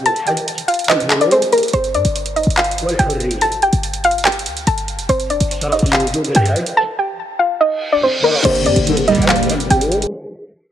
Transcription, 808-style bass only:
\new Staff \with { instrumentName = "808-style bass" } { \clef bass \time 4/4 \key g \minor \tempo 4 = 143 r1 | g,,8 g,16 g,,4 g,,4~ g,,16 g,,4~ | g,,8. g,,4.~ g,,16 d,8 g,,8. f,,16 | g,,8 f,,16 g,,4 g,,8. r8 g,8 r8 |
r1 | g,,8 g,16 g,,4 g,,4~ g,,16 g,,4 | }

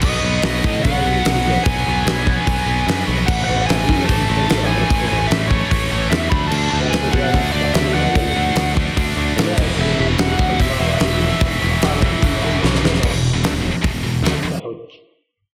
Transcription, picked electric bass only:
\new Staff \with { instrumentName = "Picked electric bass" } { \clef bass \time 4/4 \key e \mixolydian \tempo 4 = 148 b,,8 b,,8 b,,8 a,8 b,,8 b,,8 b,,4 | b,,8 b,,8 b,,4 b,,8 b,,8 fis,8 b,,8 | a,,8 a,,8 a,,8 fis,8 a,,8 a,,8 a,,4 | a,,8 a,,8 a,,4 a,,8 a,,8 e,8 d,8 |
d,8 d,8 d,8 b,8 d,8 d,8 d,4 | d,8 d,8 d,4 d,8 d,8 a,8 e,,8 | e,,8 e,,8 e,,8 d,8 e,,8 e,,8 e,,4 | e,,8 e,,8 e,,4 e,,8 e,,8 b,,8 e,,8 |
e,,16 e,,8 e,,16 d,16 e,,16 e,,16 r16 e,,16 e,,16 e,,8 d,16 r8. | }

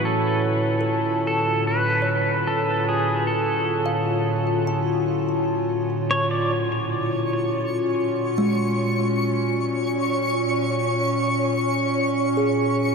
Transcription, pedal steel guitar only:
\new Staff \with { instrumentName = "Pedal steel guitar" } { \time 4/4 \key d \lydian \tempo 4 = 74 a'4. a'8 b'4 a'8 gis'8 | a'2 r4. cis''16 d''16 | r1 | r1 | }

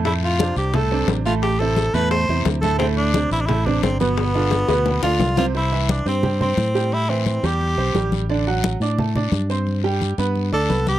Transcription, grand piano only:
\new Staff \with { instrumentName = "Grand piano" } { \time 4/4 \key c \major \tempo 4 = 175 <a, a a'>4 <c c' d'>4 <a, a a'>8 <c c' d'>4 <a, a a'>8~ | <a, a a'>8 <c c' e'>4 <a, a a'>4 <c c' e'>4 <a, a a'>8 | <a, a a'>4 <c c' d'>4 <a, a a'>8 <c c' d'>4 <b, b b'>8~ | <b, b b'>8 <d d' f'>4 <b, b b'>4 <d d' f'>4 <c c' c''>8 |
<c c' c''>8 <e e' e''>4 <c' c'' c'''>8 <g g' g''>8 <c' c'' c'''>4 <g g' g''>8~ | <g g' g''>8 <e e' e''>4 <g g' g''>4 <c' c'' c'''>8 <g g' g''>4 | <d d' d''>8 <fis fis' fis''>4 <d' d'' d'''>8 <a a' a''>8 <d' d'' d'''>4 <c' c'' c'''>8~ | <c' c'' c'''>8 <g g' g''>4 <b b' b''>4 <d' d'' d'''>8 <b b' b''>4 | }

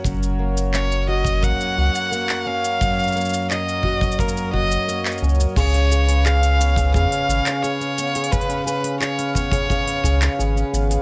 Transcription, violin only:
\new Staff \with { instrumentName = "Violin" } { \time 4/4 \key cis \mixolydian \tempo 4 = 87 r4 cis''8 dis''8 fis''4. eis''8~ | eis''4 dis''4 ais'8 dis''4 r8 | cis''4 eis''4 eis''4 cis''4 | b'8 b'8 cis''8 cis''2 r8 | }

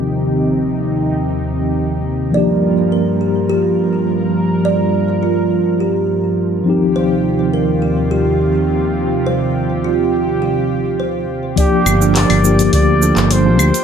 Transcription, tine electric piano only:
\new Staff \with { instrumentName = "Tine electric piano" } { \time 4/4 \key g \minor \tempo 4 = 104 <f c' ees' g'>2.~ <f c' ees' g'>8 r8 | <f bes d' g'>1~ | <f bes d' g'>2.~ <f bes d' g'>8 <f c' ees' g'>8~ | <f c' ees' g'>1~ |
<f c' ees' g'>2.~ <f c' ees' g'>8 r8 | <f bes d' g'>8. <f bes d' g'>8. <f bes d' g'>4 <f bes d' a'>8. <f bes d' g'>8 r16 | }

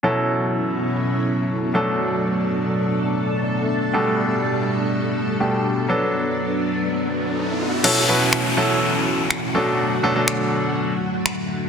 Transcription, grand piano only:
\new Staff \with { instrumentName = "Grand piano" } { \time 4/4 \key fis \phrygian \tempo 4 = 123 <b, fis cis' e' a'>2.~ <b, fis cis' e' a'>8 <b, fis a d' a'>8~ | <b, fis a d' a'>2.~ <b, fis a d' a'>8 r8 | <b, g a d' a'>2. <b, g a d' g'>4 | <fis b d' a'>1 |
<b, fis cis' e' a'>8 <b, fis cis' e' b'>8. r16 <b, fis cis' e' a'>4. r8 <b, fis a d' a'>8~ | <b, fis a d' a'>16 r16 <b, fis a d' a'>16 <b, fis a d' a'>4. r4. r16 | }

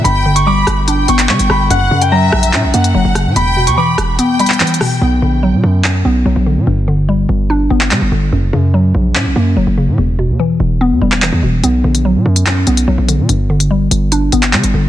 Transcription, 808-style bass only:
\new Staff \with { instrumentName = "808-style bass" } { \clef bass \time 4/4 \key b \minor \tempo 4 = 145 g,,4. g,,4 g,,8 d16 g,,16 g,,8 | fis,,8 fis,4 ais,,8 ais,16 ais,,16 fis,8 fis,,16 fis,,8 ais,16 | e,,8. e,16 r8 e,,8 r2 | b,,8 ais,,8. b,16 fis,4 b,,8 b,,16 ais,,8 b,16 |
g,,4. g,,4 g,,8 d16 g,,16 g,,8 | fis,,8 fis,4 ais,,8 ais,16 ais,,16 fis,8 fis,,16 fis,,8 ais,16 | e,,8. e,16 r8 e,,8. e,16 e,,8. e,16 e,,8 | b,,8 ais,,8. b,16 fis,4 b,,8 b,,16 ais,,8 b,16 |
g,,4. g,,4 g,,8 d16 g,,16 g,,8 | }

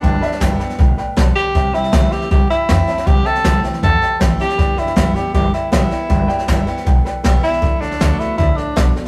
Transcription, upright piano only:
\new Staff \with { instrumentName = "Upright piano" } { \time 4/4 \key g \major \tempo 4 = 158 <b' d'' g''>8 <b' d'' e''>8 <b' d'' g''>8 <b' d'' g''>8 <b' d'' g''>8 <b' d'' g''>8 <b' d'' a''>8 <b' g''>8 | <c'' e'' g''>8 <c'' e'' g''>8 <c'' e'' g''>8 <c'' e'' g''>8 <c'' e'' g''>8 <c'' e'' g''>8 <c'' e'' g''>8 <c'' e'' a''>8 | <c'' e'' g''>8 <c'' e'' g''>8 <c'' e''>8 <c'' e'' g''>8 <c'' e'' g''>8 <c'' e'' g''>8 <c'' e'' g''>8 <c'' e'' a''>8 | <b' d'' g''>8 <b' d'' g''>8 <b' d''>8 <b' d'' g''>8 <b' d'' e''>8 <b' d'' g''>8 <b' d'' g''>8 <b' d'' g''>8 |
<b' d'' g''>8 <b' d'' g''>8 <b' d''>8 <b' d'' g''>8 <b' d'' g''>8 <b' d'' g''>8 <b' d'' g''>8 <b' d'' g''>8 | <a' d'' fis''>8 <a' d'' fis''>8 <a' d'' e''>8 <a' d'' fis''>8 <a' d'' fis''>8 <a' d'' fis''>8 <a' d'' fis''>8 <a' d'' fis''>8 | }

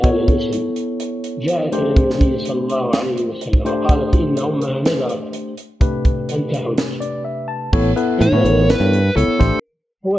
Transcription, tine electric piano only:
\new Staff \with { instrumentName = "Tine electric piano" } { \time 4/4 \key a \minor \tempo 4 = 125 << { r1 | r1 | r1 | r2 r8 d''8 e''8 a''8 |
r1 | } \\ { <b e' a' cis''>2.~ <b e' a' cis''>8 <a d' g' c''>8~ | <a d' g' c''>2.~ <a d' g' c''>8 <a d' g' c''>8~ | <a d' g' c''>2.~ <a d' g' c''>8 r8 | <c a d' g' b'>1 |
<b e' a' cis''>8 <b e' a' b'>8 r16 <b e' a' cis''>4~ <b e' a' cis''>16 r8 <b e' a' cis''>8 <a d' g' c''>8 | } >> }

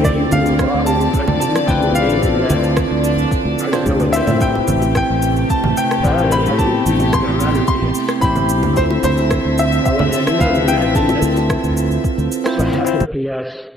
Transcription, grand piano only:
\new Staff \with { instrumentName = "Grand piano" } { \time 4/4 \key d \dorian \tempo 4 = 110 d''8 f''4 a''4 a''8 g''8 f''8~ | f''2.~ f''8 e''8 | g''4 g''4 a''8 g''4 b''8 | a''4 c'''4 c'''4 b''8. r16 |
c''8 c''4 e''8 e''4 f''8 g''8 | a''2. r4 | }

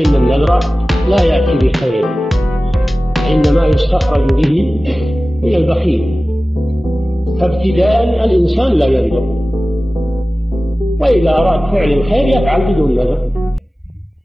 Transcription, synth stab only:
\new Staff \with { instrumentName = "Synth stab" } { \time 4/4 \key e \minor \tempo 4 = 106 <e a c' g'>8. <e a c' g'>8. <e a c' g'>8 r8 <e a c' g'>8 r8 <e a c' g'>8 | <e g b fis'>8. <e g b fis'>8. <e g b fis'>8 r2 | <d a c' fis'>8. <d a c' fis'>8. <d a c' fis'>8 r8 <d a c' fis'>8 r8 <d a c' fis'>8 | <e b c' g'>8. <e b c' g'>8. <e b c' g'>8 r2 |
<e a c' g'>8. <e a c' g'>8. <e a c' g'>8 r8 <e a c' g'>8 r8 <e a c' g'>8 | <e g b fis'>8. <e g b fis'>8. <e g b fis'>8 r2 | }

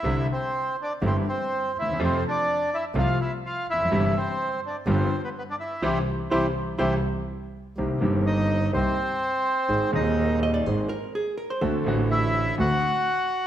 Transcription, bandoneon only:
\new Staff \with { instrumentName = "Bandoneon" } { \time 4/4 \key c \major \tempo 4 = 124 <e' e''>8 <c' c''>4 <d' d''>8 <c' c''>8 <c' c''>4 <e' e''>8 | <c' c''>8 <d' d''>4 <e' e''>8 <f' f''>8 <e' e''>8 <f' f''>8 <e' e''>8~ | <e' e''>8 <c' c''>4 <d' d''>8 <c' c''>8. <b b'>16 <b b'>16 <d' d''>16 <e' e''>8 | <e' g' c''>8 r8 <e' g' c''>8 r8 <e' g' c''>8 r4. |
\key c \minor r4 <ees' ees''>4 <c' c''>2~ | <c' c''>8 <ees' ees''>4 r2 r8 | r4 <e' e''>4 <fis' fis''>2 | }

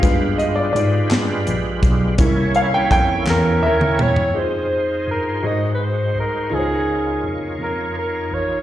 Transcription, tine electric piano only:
\new Staff \with { instrumentName = "Tine electric piano" } { \clef bass \time 6/8 \key f \minor \tempo 4. = 56 g,4 aes,8 g,8 bes,,8 b,,8 | c,4 f,8 e,8 ees,8 e,8 | f,4 g,8 aes,4 c,8 | des,4 f,8 f,4 a,,8 | }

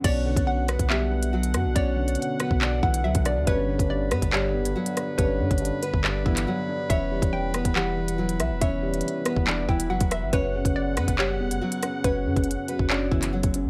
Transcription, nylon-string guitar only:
\new Staff \with { instrumentName = "Nylon-string guitar" } { \time 4/4 \key b \minor \tempo 4 = 140 <cis' cis''>4. <b b'>8 <g g'>4 <fis fis'>4 | <cis' cis''>4. <b b'>8 <d' d''>8 <e e'>8 <fis fis'>4 | <cis' cis''>4. <b b'>8 <g g'>4 <fis fis'>4 | <cis' cis''>4. <b b'>8 <d' d''>8 <e e'>8 <fis fis'>4 |
<cis' cis''>4. <b b'>8 <g g'>4 <fis fis'>4 | <cis' cis''>4. <b b'>8 <d' d''>8 <e e'>8 <fis fis'>4 | <cis' cis''>4. <b b'>8 <g g'>4 <fis fis'>4 | <cis' cis''>4. <b b'>8 <d' d''>8 <e e'>8 <fis fis'>4 | }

